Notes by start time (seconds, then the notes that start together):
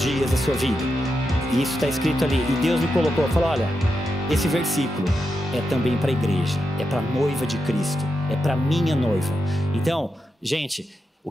Already playing: G2 D3 G3
0.03 B1, closed hi-hat
0.28 C2 C3 G3 C4, kick, closed hi-hat
0.54 E2, closed hi-hat
0.79 C2 C3 G3 C4, closed hi-hat
1.05 G3 C4, closed hi-hat
1.28 A1 C3 G3 C4, kick, closed hi-hat
1.54 closed hi-hat
1.79 C2 C3 G3 C4, closed hi-hat
2.04 C2, closed hi-hat
2.29 B1 B2 F#3 B3, kick, closed hi-hat
2.56 closed hi-hat
2.80 F#1 B2 F#3 B3, closed hi-hat
3.05 F#3 B3, closed hi-hat
3.31 G1 G2 D3 G3, kick, closed hi-hat
3.56 G1, closed hi-hat
3.81 G1 G2 D3 G3, kick, closed hi-hat
4.05 G1, closed hi-hat
4.31 G1 G2 D3, kick, snare
4.35 G3
5.05 G1 G2 D3, kick, crash
5.09 G3